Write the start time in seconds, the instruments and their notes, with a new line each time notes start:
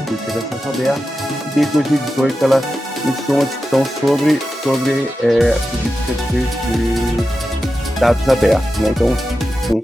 Already playing: riser
0.07 string section C#3 E3 G#3 E4 G#4, acid bass C#4, supersaw synth C#5 E5, kick, snare, closed hi-hat
0.18 analog synth bass C#2, acid bass G#3, closed hi-hat
0.30 acid bass G#2, open hi-hat
0.41 analog synth bass C#2, acid bass E4, closed hi-hat
0.52 acid bass G#2, supersaw synth C#5 F#5, kick, closed hi-hat
0.63 analog synth bass C#2, acid bass C#3, closed hi-hat
0.74 analog synth bass C#2, acid bass C#4, snare, open hi-hat
0.85 analog synth bass C#2, acid bass G#3, supersaw synth E5 G#5, closed hi-hat
0.96 acid bass G#2, kick, snare, closed hi-hat
1.07 analog synth bass C#2, acid bass E4, closed hi-hat
1.18 acid bass G#2, open hi-hat
1.29 analog synth bass C#2, acid bass C#3, snare, closed hi-hat
1.41 acid bass C#4, kick, closed hi-hat
1.52 acid bass G#3, closed hi-hat
1.63 analog synth bass C#2, acid bass G#2, snare, open hi-hat
1.74 analog synth bass C#2, acid bass E4, closed hi-hat
1.85 acid bass B2, string section D3 F#3 B3 F#4 B4, supersaw synth D5 F#5, kick, snare, closed hi-hat
1.96 analog synth bass B1, acid bass D3, closed hi-hat
2.07 acid bass D4, snare, open hi-hat
2.18 analog synth bass B1, acid bass B3, closed hi-hat
2.29 acid bass B2, supersaw synth B4 G#5, kick, snare, closed hi-hat
2.41 analog synth bass B1, acid bass F#4, closed hi-hat
2.52 analog synth bass B1, acid bass B2, snare, open hi-hat
2.63 analog synth bass B1, acid bass D3, supersaw synth F#5 A5, closed hi-hat
2.74 acid bass D4, kick, snare, closed hi-hat
2.85 analog synth bass B1, acid bass B3, closed hi-hat
2.96 acid bass B2, snare, open hi-hat
3.07 analog synth bass B1, acid bass F#4, closed hi-hat
3.18 acid bass B2, kick, snare, closed hi-hat
3.29 acid bass D3, closed hi-hat
3.41 analog synth bass B1, acid bass D4, snare, open hi-hat
3.52 analog synth bass B1, acid bass B3, closed hi-hat
3.63 acid bass G#2, string section E3 G#3 G#4, supersaw synth E5 G#5, kick, snare, closed hi-hat
3.74 analog synth bass E1, acid bass B3, snare, closed hi-hat
3.85 acid bass G#2, snare, open hi-hat
3.96 analog synth bass E1, acid bass B2, snare, closed hi-hat
4.07 acid bass G#3, supersaw synth G#5 B5, kick, snare, closed hi-hat
4.18 acid bass E4, snare, closed hi-hat
4.29 analog synth bass E1, acid bass G#2, snare, open hi-hat
4.41 analog synth bass E1, acid bass B3, supersaw synth E5 C#6, snare, closed hi-hat
4.52 acid bass G#2, kick, snare, closed hi-hat
4.63 analog synth bass E1, acid bass B2, snare, closed hi-hat
4.74 acid bass G#3, snare, open hi-hat
4.85 analog synth bass E1, acid bass E4, snare, closed hi-hat
4.96 acid bass G#2
5.07 acid bass B3
5.18 acid bass G#2
5.30 acid bass B2
5.41 acid bass B2, string section D3 F#3 B3 F#4 B4, supersaw synth D5 F#5, synth pluck F#5, kick, closed hi-hat, crash, downlifter, maracas
5.52 analog synth bass B1, acid bass F#4, closed hi-hat
5.63 acid bass B2, open hi-hat, maracas
5.73 analog synth bass B1, acid bass D3, closed hi-hat, maracas
5.85 acid bass D4, supersaw synth B4 G#5, synth pluck G#5, kick, snare, closed hi-hat, maracas
5.96 analog synth bass B1, acid bass B3, closed hi-hat, maracas
6.07 analog synth bass B1, acid bass B2, open hi-hat, maracas
6.18 analog synth bass B1, acid bass F#4, supersaw synth F#5 A5, synth pluck A5, closed hi-hat, maracas
6.29 acid bass B2, kick, closed hi-hat, maracas
6.41 analog synth bass B1, acid bass D3, closed hi-hat
6.52 acid bass D4, open hi-hat, maracas
6.63 analog synth bass B1, acid bass B3, closed hi-hat, maracas
6.74 acid bass B2, kick, snare, closed hi-hat, maracas
6.85 acid bass F#4, closed hi-hat, maracas
6.96 analog synth bass B1, acid bass B2, open hi-hat, maracas
7.07 analog synth bass A1, acid bass D3, closed hi-hat, maracas
7.18 string section C#3 E3 G#3 E4 G#4, acid bass C#4, supersaw synth C#5 E5, synth pluck E5, kick, closed hi-hat, maracas
7.29 analog synth bass C#2, acid bass G#3, closed hi-hat
7.40 acid bass G#2, open hi-hat, maracas
7.52 analog synth bass C#2, acid bass E4, closed hi-hat, maracas
7.62 acid bass G#2, supersaw synth C#5 F#5, synth pluck F#5, kick, snare, closed hi-hat, maracas
7.74 analog synth bass C#2, acid bass C#3, closed hi-hat, maracas
7.85 analog synth bass C#2, acid bass C#4, open hi-hat, maracas
7.96 analog synth bass C#2, acid bass G#3, supersaw synth E5 G#5, synth pluck G#5, closed hi-hat, maracas
8.07 acid bass G#2, kick, closed hi-hat, maracas
8.18 analog synth bass C#2, acid bass E4, closed hi-hat
8.29 acid bass G#2, snare, open hi-hat, maracas
8.41 analog synth bass C#2, acid bass C#3, closed hi-hat, maracas
8.52 acid bass C#4, kick, snare, closed hi-hat, maracas
8.63 acid bass G#3, closed hi-hat, maracas
8.74 analog synth bass C#2, acid bass G#2, open hi-hat, maracas
8.85 analog synth bass B1, acid bass E4, closed hi-hat, maracas
8.96 acid bass B2, string section D3 F#3 B3 F#4 B4, supersaw synth D5 F#5, synth pluck F#5, kick, closed hi-hat, maracas
9.07 analog synth bass B1, acid bass D3, closed hi-hat
9.18 acid bass D4, open hi-hat, maracas
9.30 analog synth bass B1, acid bass B3, closed hi-hat, maracas
9.41 acid bass B2, supersaw synth B4 G#5, synth pluck G#5, kick, snare, closed hi-hat, maracas
9.52 analog synth bass B1, acid bass F#4, closed hi-hat, maracas
9.63 analog synth bass B1, acid bass B2, open hi-hat, maracas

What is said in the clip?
uma política de acesso aberto, e desde 2018 ela iniciou uma discussão sobre, sobre é, política de, de dados abertos. Né? Então, com,